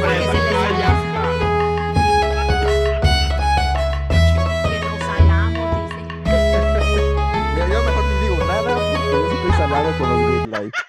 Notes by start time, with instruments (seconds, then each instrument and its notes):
Already playing: upright bass E2, bouzouki B2 G#3 E4 G#4
0.06 accordion B4, fiddle B4, five-string banjo B4
0.15 bouzouki B2 G#3 E4 G#4, five-string banjo D#5, fiddle D#5
0.32 bouzouki B2 G#3 E4 G#4, accordion C#5, five-string banjo C#5, fiddle C#5, bodhran
0.51 accordion B4, five-string banjo B4, fiddle B4, bodhran
0.69 bouzouki G#3 E4 G#4, accordion F#4, five-string banjo F#4, fiddle F#4, bodhran
0.87 upright bass E2, bouzouki B2 G#3 E4 G#4, five-string banjo G#4, fiddle G#4, accordion G#4, bodhran
1.14 fiddle A4, accordion A4, five-string banjo A4
1.23 bouzouki B2 G#3 E4 G#4, accordion B4, fiddle B4, five-string banjo B4, bodhran
1.35 accordion A4
1.39 bouzouki G#3 E4 G#4, accordion G#4, fiddle G#4, five-string banjo G#4, bodhran
1.43 bouzouki B2
1.60 bodhran
1.77 bouzouki G#3 E4 G#4, bodhran
1.94 upright bass C#2, bouzouki C#3 G#3 E4 G#4, fiddle G#5, accordion G#5, five-string banjo G#5, bodhran
2.22 accordion E5, fiddle E5, five-string banjo E5
2.30 bouzouki C#3 G#3 E4 G#4, five-string banjo G#5, accordion G#5, fiddle G#5
2.49 bouzouki C#3 G#3 E4 G#4, five-string banjo F#5, accordion F#5, fiddle F#5, bodhran
2.66 five-string banjo E5, fiddle E5, accordion E5, bodhran
2.85 bouzouki G#3 E4 G#4, bodhran
3.02 upright bass C#2, bouzouki C#3 A3 E4 B4, five-string banjo F#5, fiddle F#5, accordion F#5, bodhran
3.30 fiddle E5, five-string banjo E5
3.38 bouzouki C#3 A3 E4, accordion G#5, five-string banjo G#5, fiddle G#5
3.42 bouzouki B4
3.57 bouzouki C#3 A3 E4 B4, accordion F#5, five-string banjo F#5, fiddle F#5, bodhran
3.74 accordion E5, five-string banjo E5, fiddle E5, bodhran
3.93 bouzouki A3 E4 B4, bodhran
4.10 upright bass E2, bouzouki E3 G#3 E4 B4, five-string banjo E5, accordion E5, fiddle E5, bodhran
4.37 accordion C#5, five-string banjo C#5, fiddle C#5
4.46 bouzouki E3 G#3 E4 B4, five-string banjo E5, fiddle E5, accordion E5
4.64 bouzouki E3 G#3 E4 B4, five-string banjo D#5, accordion D#5, fiddle D#5, bodhran
4.81 fiddle C#5, five-string banjo C#5, accordion C#5, bodhran
4.94 accordion C#5
5.00 bouzouki G#3 E4 B4, fiddle B4, five-string banjo B4, bodhran
5.07 accordion C#5
5.17 upright bass E2, bouzouki E3 G#3 E4 B4, five-string banjo E4, fiddle E4, accordion E4, bodhran
5.53 bouzouki E3 G#3 E4 B4, bodhran
5.71 bouzouki E3 G#3 E4 B4, bodhran
5.91 bodhran
6.06 bouzouki G#3 E4 B4, bodhran
6.25 upright bass C#2, bouzouki C#3 G#3 E4 G#4, five-string banjo E5, fiddle E5, accordion E5
6.52 accordion C#5, fiddle C#5, five-string banjo C#5
6.61 bouzouki C#3 E4 G#4, fiddle E5, accordion E5, five-string banjo E5
6.79 bouzouki C#3 G#3 E4 G#4, fiddle D#5, accordion D#5, five-string banjo D#5
6.94 fiddle C#5, five-string banjo D#5
6.98 accordion C#5, five-string banjo C#5
7.16 bouzouki E4 G#4, fiddle G#4, accordion G#4, five-string banjo G#4
7.20 bouzouki G#3
7.33 upright bass C#2, bouzouki C#3 B3 E4 A4, fiddle A4, accordion A4, five-string banjo A4
7.61 fiddle B4, five-string banjo B4
7.69 bouzouki C#3 B3 E4 A4, accordion C#5, fiddle C#5, five-string banjo C#5
7.87 bouzouki C#3 B3 E4 A4, accordion B4, fiddle B4, five-string banjo B4
8.23 bouzouki B3 E4 A4
8.40 upright bass E2, bouzouki B2 G#3 E4 G#4, fiddle C#5, accordion C#5, five-string banjo C#5
8.68 accordion B4, fiddle B4, five-string banjo B4
8.76 bouzouki B2 G#3 E4 G#4, fiddle D#5, five-string banjo D#5, accordion D#5
8.94 bouzouki B2 G#3 E4 G#4, accordion C#5, five-string banjo C#5, fiddle C#5
9.06 accordion C#5
9.12 fiddle B4, accordion B4, five-string banjo B4
9.30 bouzouki G#3 E4 G#4, fiddle F#4, five-string banjo F#4
9.48 upright bass E2, bouzouki B2 G#3 E4 G#4, accordion G#4, fiddle G#4, five-string banjo G#4
9.75 fiddle A4, five-string banjo A4
9.83 bouzouki B2 E4, fiddle B4, five-string banjo B4
9.88 bouzouki G#4
9.97 accordion A4
10.02 bouzouki B2 G#3 E4 G#4, fiddle G#4, accordion G#4, five-string banjo G#4
10.38 bouzouki G#3 E4 G#4